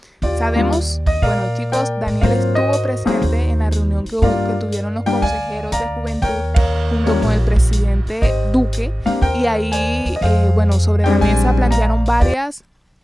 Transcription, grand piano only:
0.23 0.56 F4 medium
0.23 1.19 G4 medium
0.23 1.10 D5 medium
0.55 0.70 G3 medium
0.55 0.70 A#3 medium
0.55 0.71 D4 medium
0.55 0.71 F4 medium
1.07 1.23 D#5 medium
1.22 1.72 A#4 medium
1.22 1.72 D5 medium
1.22 1.69 F5 medium
1.72 2.19 A#4 medium
1.72 2.20 D5 medium
1.72 2.24 G5 medium
2.21 2.53 F#3 medium
2.21 2.53 A#3 medium
2.21 2.54 C4 medium
2.21 2.54 F4 medium
2.21 3.19 A#4 medium
2.21 2.56 C5 medium
2.21 2.54 F5 medium
2.55 3.07 F#4 medium
2.55 3.05 C5 medium
2.55 3.02 D#5 loud
3.05 3.20 F#3 medium
3.05 3.21 A#3 medium
3.05 3.21 C4 medium
3.05 4.04 D#4 medium
3.05 4.04 F#4 medium
3.05 3.21 G#4 medium
3.05 4.03 C5 medium
4.22 4.53 G3 medium
4.22 4.53 A#3 medium
4.22 4.53 D4 medium
4.22 4.54 F4 medium
4.22 5.19 A#4 medium
4.22 5.19 D5 medium
4.22 5.03 F5 medium
5.06 5.21 G3 medium
5.06 5.21 A#3 medium
5.06 5.21 D4 medium
5.06 5.21 G4 medium
5.06 5.21 G5 medium
5.22 5.72 D5 medium
5.22 5.72 F5 medium
5.22 5.74 G#5 loud
5.72 6.19 D5 medium
5.72 6.19 F5 medium
5.72 6.24 A#5 medium
6.22 6.56 A#4 medium
6.22 6.55 C#5 medium
6.22 6.54 G5 medium
6.54 7.53 A#4 medium
6.54 7.03 C#5 medium
6.54 7.02 F5 medium
7.04 7.21 G3 medium
7.04 7.21 A#3 medium
7.04 7.21 C#4 medium
7.04 8.02 F4 soft
7.04 8.02 G4 medium
7.04 8.01 C#5 medium
8.22 9.06 G4 medium
8.22 9.18 C5 medium
8.22 9.08 D#5 medium
9.06 9.20 A#3 medium
9.06 9.20 C4 medium
9.06 9.21 D4 medium
9.06 9.21 G4 medium
9.06 9.11 F5 medium
9.22 10.18 A#4 medium
9.22 9.71 C5 medium
9.22 9.69 G5 medium
9.72 10.19 C5 medium
9.72 10.19 D5 medium
9.72 10.14 G#5 medium
10.16 10.21 D#5 medium
10.22 11.19 G#4 medium
10.22 11.19 C5 medium
10.22 11.02 F5 medium
11.04 11.69 G3 medium
11.04 11.68 G#3 medium
11.04 11.68 C4 medium
11.04 11.68 D4 medium
11.04 11.09 G5 medium
11.21 12.18 C5 medium
11.21 11.71 D5 medium
11.21 11.68 G#5 loud
11.71 12.18 D5 medium
11.71 12.18 F5 medium
11.71 12.22 A#5 medium
12.20 12.34 F4 medium
12.20 12.34 G4 medium
12.20 12.34 D5 medium

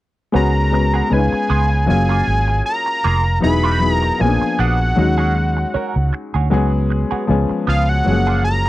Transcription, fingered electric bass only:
0.35 1.01 C#2 medium
1.11 1.29 C#2 medium
1.50 1.90 C#2 medium
1.89 2.22 F#1 medium
2.28 2.60 G#1 medium
3.05 3.38 F1 medium
3.44 4.10 E1 medium
4.21 4.39 A#1 medium
4.59 4.92 A#1 medium
4.98 5.64 D#2 medium
5.75 muted fingered electric bass stroke soft
5.96 6.11 C#2 medium
6.35 6.50 D2 medium
6.52 7.03 C#2 medium
7.12 muted fingered electric bass stroke soft
7.29 7.47 C#2 medium
7.68 8.01 C#2 medium
8.06 8.68 F#1 medium

